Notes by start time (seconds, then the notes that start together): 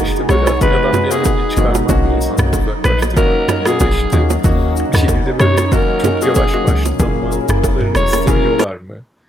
Already playing: G#3 D#4 F#4 G#4 A#5
0.29 B1 C#5, cross-stick, shaker
0.47 cross-stick, low bongo, shaker
0.61 G#3 B3 D#4 F#4 B4, kick, low conga, shaker
0.93 mid tom, low bongo, shaker
1.11 A#3 B3 D#4 F#4 G#4, shaker
1.24 G#4, kick, high bongo, shaker
1.57 F#1 A#3 B3 D#4 F#4, low conga, shaker
1.75 low bongo, shaker
1.89 B1 F#3 A#3 C#4 D#4 F#4, kick, low conga, shaker
2.21 shaker
2.38 B1 A#3 C#4 D#4 F#4, cross-stick, mid tom, shaker
2.53 kick, high bongo, shaker
2.84 A#1 B4, cross-stick, shaker
3.02 cross-stick, low bongo, shaker
3.16 A#3 C#4 D#4 F#4 A#4, kick, low conga, shaker
3.48 cross-stick, mid tom, low bongo, shaker
3.65 A#3 C#4 D#4 F#4 G#4, cross-stick, shaker
3.80 A#1 G#4, kick, high bongo, shaker
4.12 D#2 A#3 C#4 D#4 F#4, low conga, shaker
4.30 low bongo, shaker
4.44 D#2 F#3 A#3 C#4 D#4 F#4, kick, low conga, shaker
4.76 shaker
4.93 D#2 A#3 C#4 D#4 F#4, cross-stick, mid tom, shaker
5.08 kick, high bongo, shaker
5.40 F#2 C#5, cross-stick, shaker
5.57 cross-stick, low bongo, shaker
5.67 C#5
5.72 A#3 C#4 D#4 F#4 A#4, kick, low conga, shaker
6.04 mid tom, low bongo, shaker
6.21 A#3 C#4 D#4 F#4 G#4, shaker
6.35 G#4, kick, high bongo, shaker
6.53 A#3 C#4 D#4 F#4
6.67 C#2, low conga, shaker
6.85 low bongo, shaker
6.99 F#1 A#3 C#4 E4 G#4 A#4, kick, low conga, shaker
7.32 shaker
7.49 F#1 A#3 C#4 E4 G#4, cross-stick, mid tom, shaker
7.64 kick, high bongo, shaker
7.81 mid tom
7.95 E1 C#5, cross-stick, shaker
8.13 cross-stick, low bongo, shaker
8.22 C#5
8.27 A#3 C#4 E4 G#4 A#4, kick, low conga, shaker
8.59 A#4, cross-stick, open hi-hat, low bongo, shaker